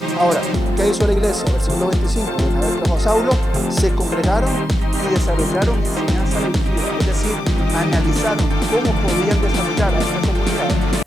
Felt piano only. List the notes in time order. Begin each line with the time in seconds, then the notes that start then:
Already playing: C3 D#3 G3 C4
0.53 F3 A3 C4 F4
1.68 F3 A3 C4 G4
2.38 F3 A3 C4 F4
3.53 F3 A3 C4 G4
4.22 D#3 G3 C4 D#4
5.38 D#3 G3 C4 F4
6.07 D#3 G3 C4 D#4
7.46 D#3 G3 C4 F4
7.57 D#3 G3 C4 F4
7.92 D3 F3 A3 D4
8.84 D3 F3 A3 D4
9.76 D3 F3 A3 D4
10.68 D3 F3 A3 D4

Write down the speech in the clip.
Ahora, ¿qué hizo la iglesia? Versículo 25, Bernabé trajo a Saulo, se congregaron y desarrollaron enseñanza dirigida, es decir, analizaron cómo podían desarrollar a esta comunidad